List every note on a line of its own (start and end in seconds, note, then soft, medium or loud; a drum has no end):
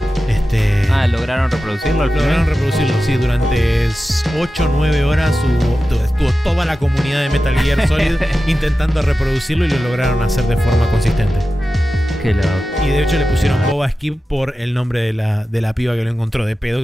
0.00 0.81 F#1 medium
0.00 0.80 D#3 medium
0.00 0.81 F#3 medium
0.00 0.83 A#3 medium
0.00 0.84 F4 loud
0.00 0.12 G#4 medium
0.00 snare soft
0.15 snare loud
0.15 open hi-hat medium
0.36 snare soft
0.50 open hi-hat medium
0.70 1.30 F#4 medium
0.83 kick loud
0.83 open hi-hat medium
1.03 kick medium
1.17 snare soft
1.17 open hi-hat medium
1.37 1.98 F#4 medium
1.37 kick medium
1.51 snare loud
1.51 open hi-hat medium
1.82 2.67 D#3 medium
1.82 2.68 G#3 medium
1.82 open hi-hat medium
1.86 2.51 G#1 medium
1.86 2.70 C4 medium
1.86 snare soft
1.91 2.71 F#4 medium
2.07 2.50 F#4 medium
2.20 open hi-hat medium
2.39 kick medium
2.54 3.19 G#2 medium
2.54 3.45 D#4 medium
2.54 snare soft
2.54 open hi-hat medium
2.71 3.36 D#3 medium
2.71 3.37 G#3 medium
2.71 3.37 C4 medium
2.71 snare soft
2.76 3.38 F#4 loud
2.88 snare loud
2.88 open hi-hat medium
3.09 snare soft
3.22 3.53 G#1 medium
3.22 open hi-hat medium
3.40 3.54 D#3 medium
3.40 3.55 G#3 medium
3.40 3.55 C4 medium
3.40 snare soft
3.45 3.56 F#4 medium
3.56 3.87 G#1 loud
3.56 4.05 G#4 loud
3.56 kick loud
3.56 open hi-hat medium
3.90 open hi-hat medium
4.10 4.55 G#4 medium
4.10 kick medium
4.24 snare loud
4.24 open hi-hat medium
4.57 5.24 A#1 medium
4.57 5.22 D#3 medium
4.57 5.23 G#3 medium
4.57 5.24 B3 medium
4.57 open hi-hat medium
4.61 5.25 F4 loud
4.92 open hi-hat medium
5.12 5.57 A#4 loud
5.12 kick medium
5.23 5.44 G#2 medium
5.23 6.25 D#3 medium
5.23 6.27 G#3 medium
5.23 kick medium
5.23 open hi-hat medium
5.29 6.28 B3 medium
5.29 6.30 F4 loud
5.46 6.26 B1 medium
5.46 snare soft
5.60 snare loud
5.60 open hi-hat medium
5.81 snare soft
5.94 open hi-hat medium
6.16 6.76 G#4 medium
6.28 kick loud
6.28 open hi-hat medium
6.48 kick medium
6.62 snare soft
6.62 open hi-hat medium
6.82 7.44 G#4 medium
6.82 kick medium
6.97 snare loud
6.97 open hi-hat medium
7.27 8.12 D3 medium
7.27 8.14 G#3 medium
7.27 open hi-hat medium
7.31 7.97 A#1 medium
7.31 8.15 A#3 medium
7.31 snare soft
7.36 8.17 F4 medium
7.52 7.96 A#4 medium
7.65 open hi-hat medium
7.84 kick medium
7.99 8.65 F1 medium
7.99 8.91 D5 medium
7.99 snare soft
7.99 open hi-hat medium
8.20 snare soft
8.33 snare loud
8.33 open hi-hat medium
8.54 snare soft
8.68 8.98 A#1 medium
8.68 open hi-hat medium
8.89 snare medium
9.01 9.32 D#1 loud
9.01 11.72 F#3 medium
9.01 13.72 D#4 medium
9.01 9.50 F#4 medium
9.01 13.72 G#4 medium
9.01 11.72 A#4 medium
9.01 11.72 F5 loud
9.01 kick loud
9.01 open hi-hat medium
9.36 open hi-hat medium
9.55 10.01 F#4 medium
9.55 kick medium
9.70 snare loud
9.70 open hi-hat medium
10.02 10.69 F1 medium
10.02 10.67 D#3 loud
10.02 10.69 F#3 medium
10.02 10.69 A#3 medium
10.02 open hi-hat medium
10.07 10.70 F4 loud
10.38 open hi-hat medium
10.57 11.03 G#4 loud
10.57 kick medium
10.68 11.71 D#3 medium
10.68 11.72 F#3 medium
10.68 kick medium
10.68 open hi-hat medium
10.72 10.89 D#2 medium
10.72 11.74 A#3 medium
10.77 11.75 F4 medium
10.92 11.72 F#1 medium
10.92 snare soft
11.06 snare loud
11.06 open hi-hat medium
11.27 snare medium
11.40 open hi-hat medium
11.62 12.21 F#4 medium
11.74 13.72 G#4 medium
11.74 13.72 C5 medium
11.74 13.72 F#5 medium
11.74 kick loud
11.74 open hi-hat medium
11.94 kick loud
12.09 snare soft
12.09 open hi-hat medium
12.28 12.89 F#4 medium
12.28 kick medium
12.43 snare loud
12.43 open hi-hat medium
12.73 13.58 D#3 medium
12.73 13.59 G#3 medium
12.73 open hi-hat medium
12.77 13.42 G#1 medium
12.77 13.61 C4 medium
12.77 snare soft
12.81 13.62 F#4 medium
12.98 13.41 F#4 medium
13.11 open hi-hat medium
13.30 kick loud
13.45 13.72 G#2 medium
13.45 13.72 D#4 loud
13.45 snare soft
13.45 open hi-hat medium
13.63 13.72 D#3 medium
13.63 13.72 G#3 medium
13.63 13.72 C4 medium
13.63 snare soft
13.67 13.72 F#4 loud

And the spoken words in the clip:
Este, Ah, ¿lograron reproducirlo al final? Lograron reproducirlo, sí, durante 8 o 9 horas hubo- tu- estuvo toda la comunidad de Metal Gear Solid intentando reproducirlo y lo lograron hacer de forma consistente. Qué loco. Y de hecho le pusieron. Boba Skip por el nombre de la, de la piba que lo encontró de pedo,